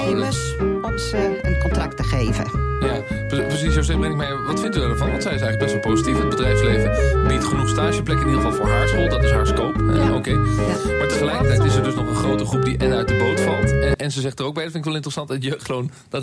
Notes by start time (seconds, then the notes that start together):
Already playing: A#1
0.04 G3 A#3 D#4 G4 G#4
0.19 G4, darbuka tek
0.32 C#2 A#4, darbuka dum
0.59 G3 A#3 D#4 G4 G#4, darbuka tek
0.74 G4, darbuka tek
0.87 A#1 A#4, darbuka tek
1.14 G3 A#3 D#4 G4 C5, darbuka tek
1.22 C#5
1.29 C5
1.44 C#2 C#5, darbuka dum
1.70 G#3 C#4 E4 G#4 A4, darbuka tek
1.86 G#4
1.99 G#1 G4, darbuka tek
2.27 G#3 C#4 E4 G#4, darbuka tek
2.41 G4, darbuka tek
2.54 C#2 G#4, darbuka dum
2.81 G#3 C#4 E4 G#4 A4, darbuka tek
2.92 C#5
2.98 C5
3.10 G#1 C#5, darbuka tek
3.38 G#3 C#4 E4 G#4, darbuka tek
3.53 darbuka tek
3.66 C#2 A#4, darbuka dum
3.93 G3 A#3 D#4 G4, darbuka tek
4.21 A#1 G#4, darbuka tek
4.48 G3 A#3 D#4 G4, darbuka tek
4.63 A#4, darbuka tek
4.76 C#2, darbuka dum
4.80 G#4
4.90 darbuka tek
5.04 G#3 C#4 E4 G#4 C5, darbuka tek
5.32 G#1 C#5, darbuka tek
5.60 G#3 C#4 E4 G#4, darbuka tek
5.74 darbuka tek
5.87 C#2 E4 G#4, darbuka dum
6.03 D#4 G4
6.14 G#3 C#4 E4 G#4, darbuka tek
6.29 G4 A4, darbuka tek
6.42 G#1 G#4 C5, darbuka tek
6.57 darbuka tek
6.69 G#3 C#4 E4 G#4 A4 C#5, darbuka tek
6.85 C5 D#5, darbuka tek
6.98 C#2 G#4 C#5, darbuka dum
7.11 G4 A4
7.25 G#3 C#4 E4 G#4, darbuka tek
7.38 D#4, darbuka tek
7.43 G4
7.53 G#1 E4 G#4, darbuka tek
7.69 darbuka tek
7.81 G#3 C#4 E4 G#4, darbuka tek
7.96 darbuka tek
8.09 C#2 E4 G#4, darbuka dum
8.24 D#4 G4
8.36 G#3 C#4 E4 G#4, darbuka tek
8.52 G4 A4, darbuka tek
8.64 G#1 G#4 C5, darbuka tek
8.92 G#3 C#4 E4 G#4 A4 C#5, darbuka tek
9.06 C5 D#5, darbuka tek
9.19 C#2 G#4 C#5, darbuka dum
9.34 G4 A4, darbuka tek
9.47 G#3 C#4 E4 G#4, darbuka tek
9.62 D#4 G4, darbuka tek
9.75 G#1 E4 G#4, darbuka tek
9.89 darbuka dum
10.03 G#3 C#4 E4 G#4, darbuka tek
10.17 darbuka tek
10.29 G#1 D#4 G#4, darbuka dum
10.45 D#4 G4
10.58 G#3 C4 D#4 G#4, darbuka tek
10.73 G4 A4, darbuka tek
10.84 D#2 G#4 C5, darbuka tek
11.00 darbuka tek
11.13 G#3 C4 D#4 G#4 A4 C#5, darbuka tek
11.26 C5, darbuka tek
11.31 D#5
11.39 G#1 G#4, darbuka dum
11.44 C#5
11.54 G4
11.58 A4
11.68 G#3 C4 D#4 G#4, darbuka tek
11.83 D#4 G4, darbuka tek
11.97 A1 D#4 G#4, darbuka tek
12.10 darbuka tek
12.24 G#3 C4 D#4 G#4, darbuka tek
12.38 darbuka tek
12.52 C2 G4 A4, darbuka dum
12.80 G3 C4 D#4 G4, darbuka tek
12.94 G4 A4, darbuka tek
13.07 G2 G4 C5, darbuka tek
13.22 darbuka tek
13.35 G3 C4 D#4 G4 A4 C#5, darbuka tek
13.49 G#4 C5, darbuka tek
13.63 C#2 G#4 C#5, darbuka dum
13.91 G#3, darbuka tek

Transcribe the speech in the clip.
aannemers om ze een contract te geven. Ja, pre- precies. José Brenninkmeijer, wat vindt u daarvan? Want zij is eigenlijk best wel positief. Het bedrijfsleven biedt genoeg stageplekken, in ieder geval voor haar school. Dat is haar scope. Oké. Ja. Maar tegelijkertijd is er dus nog een grote groep die en uit de boot valt. En, en ze zegt er ook bij, dat vind ik wel interessant, het jeugdloon, dat